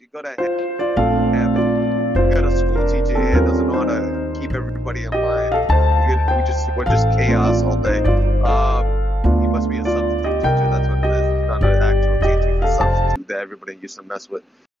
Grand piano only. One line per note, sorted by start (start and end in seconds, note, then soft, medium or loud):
0.38 0.76 F4 medium
0.38 0.75 C5 medium
0.79 0.97 F4 soft
0.79 0.98 D5 medium
0.97 2.63 A3 soft
0.97 2.63 C4 soft
0.97 2.63 D4 soft
0.97 1.56 F4 medium
0.97 1.53 A4 medium
0.97 1.58 F5 medium
1.56 2.12 F4 soft
1.56 2.11 D5 medium
2.16 2.72 F4 medium
2.16 2.77 C5 medium
2.76 3.13 D4 soft
2.76 3.16 A#4 medium
3.15 3.33 C4 soft
3.15 3.33 A4 medium
3.34 3.69 G3 soft
3.34 3.70 C4 soft
3.34 3.70 C#4 soft
3.34 3.70 F4 medium
3.34 3.43 A#4 medium
3.73 4.49 D#4 soft
3.73 4.48 C5 medium
5.12 5.50 G4 medium
5.12 5.52 D#5 medium
5.52 5.59 A4 medium
5.52 5.57 F5 medium
5.70 6.26 C5 medium
5.70 6.25 A5 medium
6.28 6.85 C5 medium
6.28 6.89 G5 medium
6.86 7.44 A4 medium
6.86 7.42 F5 medium
7.28 7.45 A3 soft
7.28 7.45 C4 soft
7.28 7.46 D4 soft
7.28 7.46 F4 soft
7.44 7.54 D5 medium
7.49 7.57 F4 soft
7.85 8.06 D#4 soft
7.85 8.06 C5 medium
8.05 8.17 F4 medium
8.05 8.14 D5 medium
8.45 9.22 A4 medium
8.45 9.20 F5 medium
9.24 10.15 A3 soft
9.24 10.16 B3 soft
9.24 10.16 D4 soft
9.24 9.85 F4 soft
9.85 10.22 F4 soft
9.85 10.26 D5 medium
10.24 10.43 G4 soft
10.24 10.44 D#5 medium
10.44 11.00 A#4 medium
10.44 11.05 G5 medium
11.03 11.59 G4 medium
11.03 11.58 D#5 medium
11.63 12.18 G4 medium
11.63 12.23 D5 medium
12.22 12.33 G4 medium
12.22 12.31 D#5 medium
12.62 12.81 A4 medium
12.62 12.81 F5 medium
12.81 13.16 C5 medium
12.81 13.16 A5 medium